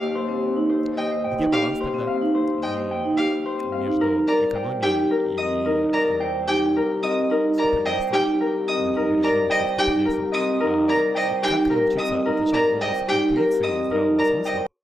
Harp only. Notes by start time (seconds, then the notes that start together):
Already playing: G4 C5 D#5 G5
0.15 C5
0.69 C5
0.97 D#5
1.24 G5
1.52 G4
1.80 C5
2.07 F5
2.35 C5
2.63 D#5
2.91 G5
3.18 G4
3.46 C5
3.72 F5
4.01 A#4
4.28 D5
4.55 G5
4.82 G4
5.11 A#4
5.38 D#5
5.66 A#4
5.94 D5
6.20 G5
6.48 G4
6.76 A#4
7.04 D#5
7.31 A#4
7.59 D5
7.85 G5
8.12 G4
8.41 A#4
8.69 D#5
8.96 A#4
9.24 D5
9.50 G5
9.78 G4
10.05 A#4
10.32 D#5
10.60 A#4
10.88 D5
11.15 G5
11.42 G4
11.70 A#4
11.97 D#5
12.26 A#4
12.52 D5
12.81 G5
13.08 G4
13.37 A#4
13.64 D#5
13.91 A#4
14.18 D5
14.45 G5